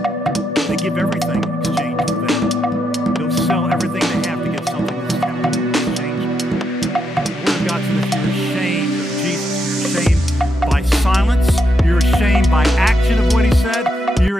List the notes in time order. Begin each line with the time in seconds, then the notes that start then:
Already playing: A2 E3 B3 D5
0.04 low woodblock
0.26 low conga, low woodblock
0.35 kick, closed hi-hat, high conga
0.57 snare
0.69 high conga
0.78 closed hi-hat
1.00 high conga
1.12 kick
1.22 closed hi-hat, low woodblock
1.35 high conga
1.43 kick
1.65 closed hi-hat, high conga, low conga
1.77 kick, closed hi-hat, low woodblock
1.99 low conga, low woodblock
2.08 closed hi-hat, high conga
2.29 snare
2.42 high conga
2.51 closed hi-hat
2.64 low woodblock
2.72 high conga
2.94 closed hi-hat
3.06 high conga
3.16 B2 F#4, kick, riser
3.37 closed hi-hat, high conga, low conga
3.50 low woodblock
3.71 low conga, low woodblock
3.80 kick, closed hi-hat, high conga
4.02 snare, clap
4.15 high conga
4.24 closed hi-hat
4.46 high conga
4.58 kick
4.67 closed hi-hat, low woodblock
4.79 high conga
4.88 kick
5.09 closed hi-hat, high conga, low conga
5.22 kick, low woodblock
5.44 low conga, low woodblock
5.53 closed hi-hat, high conga
5.75 snare, clap
5.87 high conga
5.96 closed hi-hat
6.17 high conga
6.40 closed hi-hat
6.51 high conga
6.61 C3 G3 D4, kick
6.82 closed hi-hat, high conga, low conga
6.95 low woodblock
7.17 low conga, low woodblock
7.25 kick, closed hi-hat, high conga
7.47 snare, clap
7.60 high conga
7.69 closed hi-hat
7.91 high conga
8.03 kick
8.12 closed hi-hat, low woodblock
8.24 high conga
9.85 cross-stick
9.97 cross-stick
10.06 B1 B3 F#4 B4 E5, kick, sub drop
10.28 closed hi-hat
10.41 low woodblock
10.62 low woodblock
10.71 B1, kick, open hi-hat
10.93 snare, clap
11.14 closed hi-hat
11.48 kick
11.58 open hi-hat, low woodblock
11.79 kick
12.01 closed hi-hat
12.13 kick, low woodblock
12.35 low woodblock
12.44 B1, open hi-hat
12.66 snare, clap
12.87 A1, closed hi-hat
13.30 B1, open hi-hat
13.52 B1 A3 E4, kick
13.74 closed hi-hat
13.86 low woodblock
14.08 low woodblock
14.17 B1, kick, open hi-hat